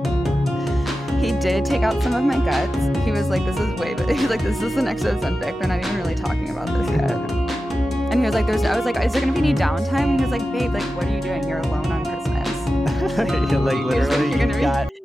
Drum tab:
HH |x-x-x-x-x-x-x-x-|x-x-x-x-x-x-x-o-|x-x-x-x-x-x-x-x-|x-x-x-x-x-x-x-o-|
CP |--------x-------|--------x-------|--------x-------|--------x-------|
SD |--------o-------|---o----o-------|--------o-------|--------o-------|
BD |o-o---o---o-----|o-o---o---o-o---|o-o---o---o-----|o-o---o---o-o---|

HH |x-x-x-x-x-x-x-x-|x-x-x-x-x-x-x-o-|x-x-x-x-x-x-x-x-|x-x-x-x-x-x-x-o-|
CP |--------x-------|--------x-------|--------x-------|--------x-------|
SD |--------o-------|---o----o-------|--------o-------|--------o-------|
BD |o-o---o---o-----|o-o---o---o-o---|o-o---o---o-----|o-o---o---o-o---|

HH |x-x-x-x-x-x-x-x-|
CP |--------x-------|
SD |--------o-------|
BD |o-o---o---o-----|